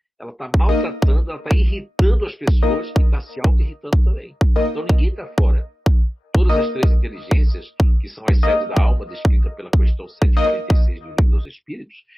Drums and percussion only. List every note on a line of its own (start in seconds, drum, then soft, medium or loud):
0.54 kick loud
1.02 kick loud
1.51 kick loud
1.99 kick loud
2.47 kick loud
2.96 kick loud
3.44 kick loud
3.93 kick loud
4.41 kick loud
4.89 kick loud
5.38 kick loud
5.86 kick loud
6.35 kick loud
6.83 kick loud
7.31 kick loud
7.80 kick loud
8.28 kick loud
8.77 kick loud
9.25 kick loud
9.73 kick loud
10.22 kick loud
10.70 kick loud
11.18 kick loud